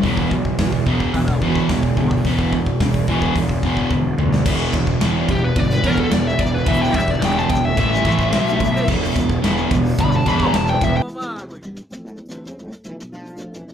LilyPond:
<<
  \new Staff \with { instrumentName = "Lead electric guitar" } { \time 4/4 \key e \minor \tempo 4 = 109 r1 | r1 | r4. g'16 b'16 d''16 b'16 ais'16 a'16 d''16 e''16 d''16 b'16 | e''16 g''16 e''16 d''16 g''16 a''16 g''16 e''16 e''2 |
r2 b''16 a''16 b''16 ais''16 a''16 g''16 e''16 g''16 | }
  \new Staff \with { instrumentName = "Distorted electric guitar" } { \clef bass \time 4/4 \key e \minor <e, b, e>8 <e, b,>8 <e, b,>8 <e, b, e>8 <e, b,>8 <e, b, e>8 <e, b,>8 <e, b,>8 | <e, b, e>8 <e, b,>8 <e, b,>8 <e, b, e>8 <e, b,>8 <e, b, e>8 <e, b,>8 <e, b,>8 | <e, b, e>8 <e, b,>8 <e, b, e>8 <e, b,>8 <e, b,>8 <e, b, e>8 <e, b,>8 <e, b,>8 | <e, b, e>8 <e, b,>8 <e, b, e>8 <e, b,>8 <a, e a>8 <a, e a>8 <b, fis b>8 <b, fis>8 |
<e, b, e>8 <e, b,>8 <e, b, e>8 <e, b,>8 <e, b,>8 <e, b, e>8 <e, b,>8 <e, b,>8 | }
  \new Staff \with { instrumentName = "Picked electric bass" } { \clef bass \time 4/4 \key e \minor e,,8 b,,8 e,8 e,,8 e,,4 e,,8 g,,8 | e,,4 e,,8 e,,8 e,,8 e,,8 e,,8 d,8 | e,,8 e,,8 e,,8 e,,8 g,,8 e,,8 e,,8 e,,8 | e,,8 e,,8 e,,8 e,,8 a,,8 a,,8 b,,8 b,,8 |
e,,8 e,,8 e,,8 e,,8 g,,8 e,,8 e,,8 e,,8 | }
  \new DrumStaff \with { instrumentName = "Drums" } \drummode { \time 4/4 <hho bd>16 bd16 bd16 bd16 <hho bd sn>16 bd16 bd16 bd16 <hho bd>16 bd16 bd16 bd16 <hho bd sn>16 bd16 bd16 bd16 | <hho bd>16 bd16 bd16 bd16 <hho bd sn>16 bd16 bd16 bd16 <hho bd>16 bd16 bd16 bd16 <bd tommh>8 toml16 sn16 | <cymc bd>8 <bd cymr>16 bd16 <cymr sn>8 <bd cymr>8 <bd cymr>8 <bd cymr>16 bd16 <cymr sn>8 <bd cymr>8 | <bd cymr>8 <bd cymr>16 bd16 <cymr sn>8 <bd cymr>8 <bd cymr>8 <bd cymr>16 bd16 <cymr sn>8 <bd cymr>8 |
<cymc bd>8 <bd cymr>16 bd16 <cymr sn>8 <bd cymr>8 <bd cymr>8 <bd cymr>16 bd16 <cymr sn>8 <bd cymr>8 | }
>>